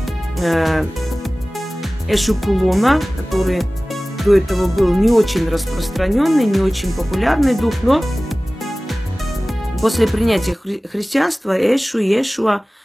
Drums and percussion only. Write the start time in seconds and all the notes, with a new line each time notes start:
0.08 kick, closed hi-hat, shaker
0.23 shaker
0.37 open hi-hat, shaker
0.53 shaker
0.66 kick, snare, clap, closed hi-hat, shaker
0.82 shaker
0.96 open hi-hat, shaker
1.11 shaker
1.25 kick, closed hi-hat, shaker
1.41 shaker
1.55 open hi-hat, shaker
1.70 shaker
1.84 kick, snare, clap, closed hi-hat, shaker
2.00 shaker
2.13 open hi-hat, shaker
2.29 shaker
2.43 kick, closed hi-hat, shaker
2.58 shaker
2.72 open hi-hat, shaker
2.88 shaker
3.02 kick, snare, clap, closed hi-hat, shaker
3.18 shaker
3.32 open hi-hat, shaker
3.47 shaker
3.60 kick, closed hi-hat, shaker
3.77 shaker
3.91 open hi-hat, shaker
4.06 shaker
4.19 kick, snare, clap, closed hi-hat, shaker
4.35 shaker
4.49 open hi-hat, shaker
4.64 shaker
4.78 kick, closed hi-hat, shaker
4.94 shaker
5.08 open hi-hat, shaker
5.23 shaker
5.37 kick, snare, clap, closed hi-hat, shaker
5.53 shaker
5.67 open hi-hat, shaker
5.82 shaker
5.96 kick, closed hi-hat, shaker
6.12 shaker
6.26 open hi-hat, shaker
6.41 shaker
6.55 kick, snare, clap, closed hi-hat, shaker
6.70 shaker
6.84 open hi-hat, shaker
7.00 shaker
7.14 kick, closed hi-hat, shaker
7.29 shaker
7.43 open hi-hat, shaker
7.58 shaker
7.72 kick, snare, clap, closed hi-hat, shaker
7.88 shaker
8.02 open hi-hat, shaker
8.17 shaker
8.31 kick, closed hi-hat, shaker
8.47 shaker
8.61 open hi-hat, shaker
8.76 shaker
8.90 kick, snare, clap, closed hi-hat, shaker
9.06 shaker
9.19 open hi-hat, shaker
9.35 shaker
9.49 kick, closed hi-hat, shaker
9.64 shaker
9.78 open hi-hat, shaker
9.94 shaker
10.08 kick, snare, clap, closed hi-hat, shaker
10.24 shaker
10.37 open hi-hat, shaker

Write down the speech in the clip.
э, Эшукулона, который до этого был не очень распространенный, не очень популярный дух, но после принятия хри- христианства Эшу и Эшуа,